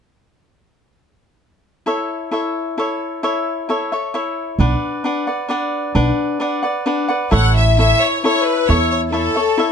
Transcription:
1.86 E4 A4 C#5 E5
2.31 E4 A4 C#5 E5
2.78 E4 A4 C#5 E5
3.23 E4 A4 C#5 E5
3.69 E4 A4 C#5 E5
3.92 A4 C#5 E5
4.14 E4 A4 C#5 E5
4.59 B1 D4 B4 D5 F#5
5.04 D4 B4 D5 F#5
5.27 B4 D5 F#5
5.49 D4 B4 D5 F#5
5.95 B1 D4 B4 D5 F#5
6.40 D4 B4 D5 F#5
6.63 B4 D5 F#5
6.86 D4 B4 D5 F#5
7.08 B4 D5 F#5
7.31 A1 E4 A4 C#5 E5 F#5
7.57 E5
7.78 E4 A4 C#5 E5
8.02 C#5
8.24 E4 A4 C#5 E5
8.45 B4
8.69 E2 E4 A4 C#5 E5
8.91 C#5
9.12 E4 A4 C#5 E5
9.36 A4 C#5 E5
9.58 E4 A4 C#5 E5

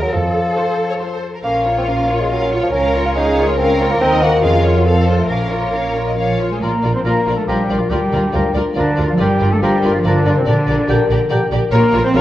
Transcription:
Already playing: D#3 F#4 A#4 C5
0.02 F#3
0.12 F2 F3 A4
0.34 F4
0.55 F4 A4 C5
0.77 C5
0.89 C#5
0.99 F4 A4 C5
1.22 F4
1.35 A#4
1.43 A#1 A#2 A#3 C#4 F4 A#4 F5
1.65 C#4 F4 C#5
1.78 C4
1.87 A#3 C#4 A#4 F5
2.08 F4 A#4 C#5
2.21 G#3
2.29 F#3 C#4 F4 A#4 F5
2.50 C#4 F4 C#5
2.63 F3
2.72 C#2 C#3 C#4 A#4
2.76 F5
2.93 A#3 F4 C#5
2.98 C#5
3.05 F4
3.16 C#4 D#4 F4 G#4 A#4 F5
3.35 F4 A#4 C#5
3.40 C#5
3.49 C#4
3.58 C4 C#4 F4 A#4 F5
3.79 A#3 F4 C#5
3.91 A#3
3.99 D#2 D#3 C4 D#4 A#4 D#5
4.19 A#3 D#5
4.23 F#4 A#4 F#5
4.41 F2 F3 G#3 F4 A#4 F5
4.45 C#4
4.63 F4 A#4 C#5
4.77 F#3
4.84 F3 C4 A4 F5
5.07 F4 A4 C5
5.19 A3
5.27 A#1 A#2 A#3 C#4 A#4 F5
5.51 C#4 F4 C#5
5.73 C#4 F4 C#5 F5
5.96 F4 A#4 C#5
6.07 D#5
6.17 F3 C#4 F4 C#5 F5
6.40 C#4 F4 C#5
6.51 G#3 G#4 C5 G#5
6.61 A#1 A#2 A#3 F4 A#4 D5 A#5
6.73 F3
6.83 A#1 D4 F4 A#4 D5
6.94 C4 F4 C5 C6
7.04 A#1 F3 A#3 D4 F4 A#4 D5 A#5
7.15 D5
7.26 A#1 F4 A#4 D5 F5
7.36 A3 A4 A5 A#5
7.47 A#1 F3 G3 D4 F4 G4 A#4 D5 F5 G5 A#5
7.59 D5
7.69 A#1 F4 A#4 D5
7.79 F3 F4 F5
7.90 D2 D3 G3 F4 G4 A#4 D5 G5
8.02 A#3
8.11 D2 D4 F4 A#4 D5
8.22 F4
8.32 D2 F3 F4 A#4 D5 A#5
8.44 D5
8.54 D2 F4 A#4 D5 F5
8.65 A#5
8.74 D2 D3 F3 D4 F4 A#4 D5 F5
8.79 A#5
8.87 D5
8.96 D2 F4 A#4 D5
9.00 A#4
9.07 F3 F4 F5
9.18 G1 G2 G3 F4 G4 A#4 D5 G5
9.30 D3
9.39 G1 D4 F4 A#4 D5
9.51 A3 F4 A4 A5
9.61 G1 F3 G3 F4 G4 A#4 D5 G5 A#5
9.73 D5
9.83 G1 F4 A#4 D5 F5
9.93 F3 F4 F5 A#5
10.05 G1 D3 F3 D4 F4 A#4 D5 F5 A#5
10.16 D5
10.26 G1 F4 A#4 D5
10.36 C3 C4 F4 C5
10.46 A#1 A#2 D3 D4 G4 A#4 D5
10.58 A#3
10.67 A#1 D4 G4 A#4 D5
10.79 G4
10.88 A#1 D3 G4 A#4 D5 G5
10.99 D5
11.09 A#1 G4 A#4 D5 G5
11.20 A#5
11.30 A#1 D3 G4 A#4 D5 G5
11.41 D5
11.51 A#1 G4 A#4 D5
11.62 G4
11.72 A#1 A#2 A#3 F4 A#4 C#5 A#5
11.83 F3
11.93 A#1 F4 A#4 C#5
12.04 C4 F4 C5 C6
12.14 A#1 C#3 A#3 F4 A#4 C#5 F5 A#5

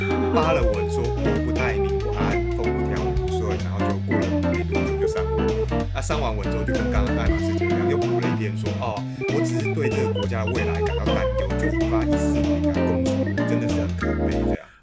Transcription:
0.01 G4
0.09 F2 F3 C4 D#4 G#4, ride
0.34 A#4
0.41 D#2 C5, snare, hi-hat pedal, ride
0.52 C2
0.62 G#1, kick, ride
0.72 E2 G#4, ride
1.04 B1, hi-hat pedal, ride
1.16 C#4, snare
1.25 D#3 A#3 C#4 D#4 G#4, snare, ride
1.35 D#2, ride
1.56 G4, snare, ride
1.67 C#2, hi-hat pedal
1.89 ride
1.99 G#1 G#4, ride
2.11 snare
2.20 D#3 A#3 C#4 G#4, snare
2.31 A#1 F4, hi-hat pedal, ride
2.51 ride
2.63 D2 D3 A3 C4 F#4, ride
2.95 C2, snare, hi-hat pedal, ride
3.16 kick, ride
3.27 E2, ride
3.49 snare
3.59 F#2, hi-hat pedal, ride
3.79 G3 D4 F4 C5, ride
3.90 G2, ride
4.11 F3 C4 D4 E4
4.22 F2 D4, snare, hi-hat pedal, ride
4.43 F3 C4 D4, ride
4.53 E2 F4, ride
4.72 F3 C4 D4 G4, snare, ride
4.86 D2, hi-hat pedal
5.03 D2 A4
5.17 C#2, ride
5.38 G3 B3 E4
5.48 B1, snare, hi-hat pedal, ride
5.68 E3 A#3 D4, ride
5.80 F#1, ride
6.11 A#1, snare, hi-hat pedal, ride
6.43 B1 F#3 A3 D4, ride
6.68 C4
6.74 C2, snare, hi-hat pedal, ride
6.79 B3
6.95 kick, ride
7.06 D2 F#3 A3 D4, ride
7.26 E4, kick, crash
7.38 F#2, hi-hat pedal
7.61 F4
7.70 G2 F3 B3 E4, ride
8.02 B2, snare, hi-hat pedal, ride
8.22 F3 B3 E4, snare, ride
8.33 A2
8.65 G2, snare, hi-hat pedal, ride
8.86 G2
8.97 C3, ride
9.18 C3 G4
9.28 B2, snare, hi-hat pedal, ride
9.33 E4
9.49 ride
9.59 A2, ride
9.65 G4
9.84 A4
9.91 G2, snare, hi-hat pedal, ride
10.15 B4
10.23 F#2, ride
10.47 A#4
10.55 E2 G#4, snare, hi-hat pedal, ride
10.75 ride
10.86 C#2, ride
10.90 A#4
11.06 E3 A#3 C#4 C5, snare, ride
11.17 A#1, hi-hat pedal
11.38 C#5, ride
11.49 B1 F#3 A3 D4, ride
11.63 D#4
11.72 E4
11.79 C2, snare, hi-hat pedal, ride
12.01 D4, ride
12.11 D2 F#3 A3 D4, ride
12.33 snare
12.42 E2, snare, hi-hat pedal, ride
12.63 ride
12.74 F2 F3 A3 C4 D#4 G4, ride
13.05 G2, snare, hi-hat pedal, ride
13.27 D#4
13.37 A#2 F3 G#3 D4, ride
13.69 F2, snare, hi-hat pedal, ride
13.89 ride
14.00 D#2 G#3 A#3 C#4 D#4 F4, ride
14.31 A#1, hi-hat pedal, ride

